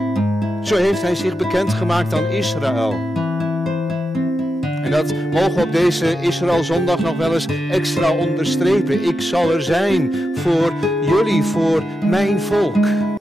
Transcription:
Already playing: A2 C4 E4
0.15 G#2
0.42 E4
0.67 D5
0.93 E4
1.19 D4
1.44 E4
1.67 A2
1.92 E4
2.16 C5
2.42 E4
2.65 C4
2.91 E4
3.16 E3
3.40 E4
3.66 C5
3.90 E4
4.15 C4
4.39 E4
4.63 D3
4.86 F4
5.09 A4
5.32 F4
5.58 A3
5.81 F4
6.05 C#3
6.28 G4
6.52 A4
6.76 G4
6.99 A3
7.24 G4
7.49 D3
7.73 F4
7.96 C5
8.21 F4
8.46 C4
8.70 F4
8.94 A3
9.19 F4
9.43 C5
9.67 F4
9.90 C4
10.14 F4
10.37 D3
10.60 E4
10.83 G#4
11.07 E4
11.31 G#3
11.53 E4
11.78 D3
12.02 G#3
12.28 G#4
12.51 E4
12.75 G#3
13.00 E4

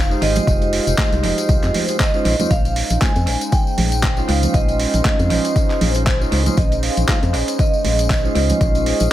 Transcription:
Already playing: F1 G#3 D#4 F4 C5 F5
0.10 G#3 D#4 F4 G4 C5, tambourine
0.22 G#1 D#5, open hi-hat
0.36 closed hi-hat, tambourine, high conga, low conga
0.47 F1, kick, closed hi-hat, tambourine
0.62 closed hi-hat, tambourine
0.73 open hi-hat
0.87 F1, closed hi-hat, tambourine
0.97 G#3 D#4 F4 G4 C5, kick, clap, closed hi-hat, high conga
1.12 C2, closed hi-hat, tambourine
1.24 F1, open hi-hat, low conga
1.38 closed hi-hat, tambourine
1.49 C2, kick, closed hi-hat, tambourine
1.63 F2, clap, tambourine
1.74 C5, open hi-hat, high conga, low conga
1.88 G#3 D#4 F4 G4 C5, closed hi-hat, tambourine
2.00 D#5, kick, clap, closed hi-hat, tambourine
2.14 G#3 C#4 D#4 F4 C5, tambourine
2.25 A#1 G#3 C#4 D#4, open hi-hat
2.39 G#3 C#4 D#4 F4 C5, closed hi-hat, tambourine, high conga, low conga
2.51 A#1 F5, kick, closed hi-hat, tambourine
2.65 closed hi-hat, tambourine
2.71 G#4
2.76 open hi-hat
2.90 A#1, closed hi-hat, tambourine
3.01 G#3 C#4 D#4 F4 C5 G#5, kick, clap, closed hi-hat, tambourine, high conga
3.16 F2, closed hi-hat, tambourine
3.21 D#5
3.27 A#1, open hi-hat
3.39 C5, closed hi-hat, tambourine
3.46 G#5
3.52 G5, kick, closed hi-hat, tambourine
3.67 tambourine
3.78 A#1, open hi-hat, high conga, low conga
3.92 closed hi-hat, tambourine
4.03 kick, clap, closed hi-hat, tambourine
4.17 G#3 C#4 D#4 F4 C5, tambourine
4.29 C#2 F5, open hi-hat
4.43 closed hi-hat, tambourine, high conga, low conga
4.54 A#1 D#5, kick, closed hi-hat, tambourine
4.68 closed hi-hat, tambourine
4.79 open hi-hat
4.94 A#1, closed hi-hat, tambourine
5.04 G#3 C#4 D#4 F4 C5 D#5, kick, clap, closed hi-hat, tambourine, high conga
5.19 F2, closed hi-hat, tambourine
5.30 A#1, open hi-hat, low conga
5.45 closed hi-hat, tambourine
5.56 kick, closed hi-hat, tambourine
5.70 clap, tambourine
5.81 A#1 C5, open hi-hat, high conga, low conga
5.95 G#3 C#4 D#4 F4 C5, closed hi-hat, tambourine
6.06 kick, clap, closed hi-hat, tambourine
6.20 G#3 C#4 D#4 F4 C5, tambourine
6.32 C#2, open hi-hat
6.46 G#3 C#4 D#4 F4 C5, closed hi-hat, tambourine, high conga, low conga
6.57 A#1 D#5, kick, closed hi-hat, tambourine
6.72 closed hi-hat, tambourine
6.83 F5, open hi-hat
6.97 A#1, closed hi-hat, tambourine
7.08 G#3 C#4 D#4 F4 C5, kick, clap, closed hi-hat, tambourine, high conga
7.23 F2, closed hi-hat, tambourine
7.34 A#1, open hi-hat
7.48 closed hi-hat, tambourine
7.59 D#5, kick, closed hi-hat, tambourine
7.74 tambourine
7.84 A#1, open hi-hat, high conga, low conga
7.99 closed hi-hat, tambourine
8.10 kick, clap, closed hi-hat, tambourine
8.23 G#3 C#4 D#4 F4 C5, tambourine
8.35 C#2, open hi-hat
8.49 closed hi-hat, tambourine, high conga, low conga
8.61 A#1, kick, closed hi-hat, tambourine
8.75 closed hi-hat, tambourine
8.86 open hi-hat
9.00 A#1, closed hi-hat, tambourine

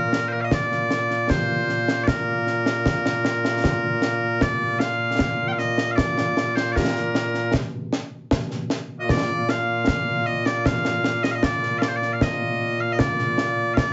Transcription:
Already playing: A#2 A#3 F4 A#4
0.13 snare
0.28 C5
0.32 A#4
0.41 D#5 F5
0.51 D5, concert bass drum, snare
0.72 snare
0.91 snare
1.11 snare
1.29 C5, concert bass drum, snare
1.69 snare
1.88 snare
2.03 A#4 D5
2.08 concert bass drum, snare
2.47 snare
2.66 snare
2.86 concert bass drum, snare
3.06 snare
3.25 snare
3.45 snare
3.64 concert bass drum, snare
4.02 snare
4.41 D5, concert bass drum, snare
4.79 F5, snare
5.19 concert bass drum, snare
5.48 G5
5.52 F5
5.59 D#5, snare
5.78 snare
5.91 F5
5.95 D5, concert bass drum, snare
6.18 snare
6.37 snare
6.55 C5, snare
6.72 A#4 D5
6.76 concert bass drum, snare
6.96 snare
7.15 snare
7.34 snare
7.54 concert bass drum, snare
7.93 snare
8.31 concert bass drum, snare
8.51 snare
8.70 snare
9.00 A#2 A#3 F4 D#5
9.09 D5, concert bass drum, snare
9.49 F5, snare
9.87 concert bass drum, snare
10.26 D#5
10.46 D5, snare
10.66 F5, concert bass drum, snare
10.85 snare
11.04 snare
11.23 D#5, snare
11.31 D#5 F5
11.43 D5, concert bass drum, snare
11.63 snare
11.78 D5 F5, snare
11.88 C5
11.96 D5
12.02 snare
12.13 F5
12.21 D#5, concert bass drum, snare
12.80 F5
12.92 D#5
12.99 D5, concert bass drum, snare
13.19 snare
13.38 snare
13.74 D5 F5, concert bass drum, snare

